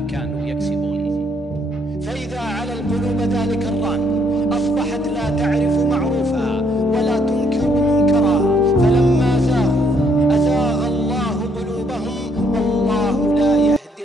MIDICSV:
0, 0, Header, 1, 3, 480
1, 0, Start_track
1, 0, Key_signature, -2, "minor"
1, 0, Tempo, 937500
1, 57, Time_signature, 6, 3, 24, 8
1, 537, Tempo, 895522
1, 1497, Tempo, 787402
1, 3897, Tempo, 835655
1, 4377, Tempo, 777202
1, 5817, Tempo, 807537
1, 8087, End_track
2, 0, Start_track
2, 0, Title_t, "French horn"
2, 0, Program_c, 0, 60
2, 49, Note_on_c, 0, 62, 63
2, 1237, Note_off_c, 0, 62, 0
2, 1459, Note_on_c, 0, 60, 44
2, 1499, Note_on_c, 0, 58, 72
2, 1508, Note_off_c, 0, 60, 0
2, 1994, Note_on_c, 0, 62, 72
2, 2003, Note_off_c, 0, 58, 0
2, 2701, Note_on_c, 0, 63, 75
2, 2710, Note_off_c, 0, 62, 0
2, 2941, Note_on_c, 0, 62, 82
2, 2950, Note_off_c, 0, 63, 0
2, 3425, Note_on_c, 0, 60, 74
2, 3435, Note_off_c, 0, 62, 0
2, 3660, Note_on_c, 0, 57, 87
2, 3669, Note_off_c, 0, 60, 0
2, 4379, Note_off_c, 0, 57, 0
2, 4385, Note_on_c, 0, 62, 101
2, 4851, Note_off_c, 0, 62, 0
2, 4862, Note_on_c, 0, 67, 97
2, 5095, Note_on_c, 0, 65, 101
2, 5104, Note_off_c, 0, 67, 0
2, 5330, Note_on_c, 0, 63, 79
2, 5340, Note_off_c, 0, 65, 0
2, 5387, Note_on_c, 0, 65, 75
2, 5397, Note_off_c, 0, 63, 0
2, 5433, Note_on_c, 0, 63, 75
2, 5442, Note_off_c, 0, 65, 0
2, 5480, Note_on_c, 0, 65, 69
2, 5490, Note_off_c, 0, 63, 0
2, 5526, Note_on_c, 0, 63, 73
2, 5535, Note_off_c, 0, 65, 0
2, 5575, Note_on_c, 0, 65, 76
2, 5585, Note_off_c, 0, 63, 0
2, 5621, Note_on_c, 0, 63, 90
2, 5631, Note_off_c, 0, 65, 0
2, 5813, Note_off_c, 0, 63, 0
2, 5817, Note_on_c, 0, 62, 86
2, 6523, Note_off_c, 0, 62, 0
2, 7262, Note_on_c, 0, 58, 89
2, 7740, Note_on_c, 0, 62, 97
2, 7749, Note_off_c, 0, 58, 0
2, 8087, Note_off_c, 0, 62, 0
2, 8087, End_track
3, 0, Start_track
3, 0, Title_t, "Grand piano"
3, 0, Program_c, 1, 0
3, 0, Control_c, 1, 64, 127
3, 0, Note_on_c, 1, 36, 45
3, 0, Note_on_c, 1, 51, 33
3, 0, Note_on_c, 1, 56, 34
3, 0, Note_on_c, 1, 63, 36
3, 61, Note_on_c, 1, 38, 43
3, 69, Control_c, 1, 64, 0
3, 70, Note_off_c, 1, 51, 0
3, 71, Note_off_c, 1, 36, 0
3, 71, Note_off_c, 1, 63, 0
3, 75, Note_off_c, 1, 56, 0
3, 183, Control_c, 1, 64, 127
3, 303, Note_on_c, 1, 55, 33
3, 539, Note_on_c, 1, 58, 32
3, 543, Note_on_c, 1, 62, 33
3, 683, Note_off_c, 1, 55, 0
3, 757, Note_off_c, 1, 58, 0
3, 758, Note_off_c, 1, 38, 0
3, 759, Note_off_c, 1, 62, 0
3, 782, Note_on_c, 1, 38, 44
3, 788, Control_c, 1, 64, 0
3, 883, Control_c, 1, 64, 127
3, 1017, Note_on_c, 1, 54, 34
3, 1263, Note_on_c, 1, 57, 34
3, 1270, Note_on_c, 1, 62, 36
3, 1405, Note_off_c, 1, 54, 0
3, 1475, Note_off_c, 1, 57, 0
3, 1477, Note_off_c, 1, 38, 0
3, 1478, Note_off_c, 1, 62, 0
3, 1493, Note_on_c, 1, 31, 47
3, 1501, Note_on_c, 1, 43, 52
3, 1507, Control_c, 1, 64, 0
3, 1621, Note_on_c, 1, 62, 38
3, 1622, Control_c, 1, 64, 127
3, 1745, Note_on_c, 1, 55, 38
3, 1818, Note_off_c, 1, 62, 0
3, 1870, Note_on_c, 1, 58, 39
3, 1941, Note_off_c, 1, 55, 0
3, 1995, Note_on_c, 1, 55, 41
3, 2064, Note_off_c, 1, 58, 0
3, 2108, Note_on_c, 1, 58, 40
3, 2186, Note_off_c, 1, 55, 0
3, 2234, Note_on_c, 1, 57, 35
3, 2302, Note_off_c, 1, 58, 0
3, 2352, Note_off_c, 1, 57, 0
3, 2353, Note_on_c, 1, 58, 43
3, 2474, Note_on_c, 1, 55, 38
3, 2541, Note_off_c, 1, 58, 0
3, 2593, Note_on_c, 1, 62, 42
3, 2661, Note_off_c, 1, 55, 0
3, 2715, Note_on_c, 1, 58, 45
3, 2780, Note_off_c, 1, 62, 0
3, 2831, Note_on_c, 1, 62, 40
3, 2901, Note_off_c, 1, 58, 0
3, 2918, Note_off_c, 1, 31, 0
3, 2923, Note_off_c, 1, 43, 0
3, 2947, Note_off_c, 1, 62, 0
3, 2951, Note_on_c, 1, 38, 59
3, 2956, Control_c, 1, 64, 0
3, 3067, Note_on_c, 1, 62, 42
3, 3070, Control_c, 1, 64, 127
3, 3191, Note_on_c, 1, 54, 42
3, 3256, Note_off_c, 1, 62, 0
3, 3309, Note_on_c, 1, 60, 41
3, 3376, Note_off_c, 1, 54, 0
3, 3419, Note_on_c, 1, 54, 45
3, 3493, Note_off_c, 1, 60, 0
3, 3531, Note_on_c, 1, 60, 47
3, 3606, Note_off_c, 1, 54, 0
3, 3657, Note_on_c, 1, 58, 43
3, 3722, Note_off_c, 1, 60, 0
3, 3774, Note_on_c, 1, 60, 47
3, 3775, Note_off_c, 1, 58, 0
3, 3894, Note_on_c, 1, 54, 45
3, 3968, Note_off_c, 1, 60, 0
3, 4006, Note_on_c, 1, 62, 46
3, 4087, Note_off_c, 1, 54, 0
3, 4130, Note_on_c, 1, 60, 54
3, 4205, Note_off_c, 1, 62, 0
3, 4252, Note_on_c, 1, 62, 46
3, 4326, Note_off_c, 1, 60, 0
3, 4356, Note_off_c, 1, 38, 0
3, 4373, Note_off_c, 1, 62, 0
3, 4374, Note_on_c, 1, 31, 64
3, 4386, Control_c, 1, 64, 0
3, 4490, Control_c, 1, 64, 127
3, 4494, Note_on_c, 1, 62, 53
3, 4618, Note_on_c, 1, 55, 50
3, 4689, Note_off_c, 1, 62, 0
3, 4733, Note_on_c, 1, 58, 50
3, 4808, Note_off_c, 1, 55, 0
3, 4852, Note_on_c, 1, 55, 55
3, 4923, Note_off_c, 1, 58, 0
3, 4971, Note_on_c, 1, 58, 52
3, 5042, Note_off_c, 1, 55, 0
3, 5068, Note_off_c, 1, 31, 0
3, 5085, Note_on_c, 1, 36, 73
3, 5090, Note_off_c, 1, 58, 0
3, 5102, Control_c, 1, 64, 0
3, 5182, Control_c, 1, 64, 127
3, 5206, Note_on_c, 1, 60, 56
3, 5331, Note_on_c, 1, 55, 48
3, 5400, Note_off_c, 1, 60, 0
3, 5454, Note_on_c, 1, 60, 48
3, 5523, Note_off_c, 1, 55, 0
3, 5572, Note_on_c, 1, 55, 52
3, 5646, Note_off_c, 1, 60, 0
3, 5692, Note_on_c, 1, 60, 48
3, 5767, Note_off_c, 1, 55, 0
3, 5791, Note_off_c, 1, 36, 0
3, 5815, Note_off_c, 1, 60, 0
3, 5815, Note_on_c, 1, 38, 67
3, 5828, Control_c, 1, 64, 0
3, 5937, Note_on_c, 1, 62, 46
3, 5942, Control_c, 1, 64, 127
3, 6055, Note_on_c, 1, 54, 46
3, 6127, Note_off_c, 1, 62, 0
3, 6174, Note_on_c, 1, 57, 48
3, 6247, Note_off_c, 1, 54, 0
3, 6297, Note_on_c, 1, 54, 47
3, 6368, Note_off_c, 1, 57, 0
3, 6425, Note_on_c, 1, 57, 45
3, 6490, Note_off_c, 1, 54, 0
3, 6546, Note_on_c, 1, 55, 39
3, 6613, Note_off_c, 1, 57, 0
3, 6661, Note_on_c, 1, 57, 41
3, 6662, Note_off_c, 1, 55, 0
3, 6777, Note_on_c, 1, 54, 41
3, 6851, Note_off_c, 1, 57, 0
3, 6898, Note_on_c, 1, 62, 40
3, 6970, Note_off_c, 1, 54, 0
3, 7013, Note_on_c, 1, 57, 44
3, 7093, Note_off_c, 1, 62, 0
3, 7136, Note_on_c, 1, 62, 43
3, 7210, Note_off_c, 1, 57, 0
3, 7237, Note_off_c, 1, 38, 0
3, 7256, Note_on_c, 1, 31, 59
3, 7259, Note_off_c, 1, 62, 0
3, 7262, Note_on_c, 1, 43, 62
3, 7272, Control_c, 1, 64, 0
3, 7361, Control_c, 1, 64, 127
3, 7383, Note_on_c, 1, 62, 47
3, 7510, Note_on_c, 1, 55, 44
3, 7572, Note_off_c, 1, 62, 0
3, 7619, Note_on_c, 1, 58, 46
3, 7695, Note_off_c, 1, 55, 0
3, 7738, Note_on_c, 1, 55, 51
3, 7808, Note_off_c, 1, 58, 0
3, 7860, Note_on_c, 1, 58, 45
3, 7928, Note_off_c, 1, 55, 0
3, 7975, Note_on_c, 1, 57, 44
3, 8049, Note_off_c, 1, 58, 0
3, 8087, Note_off_c, 1, 31, 0
3, 8087, Note_off_c, 1, 43, 0
3, 8087, Note_off_c, 1, 57, 0
3, 8087, End_track
0, 0, End_of_file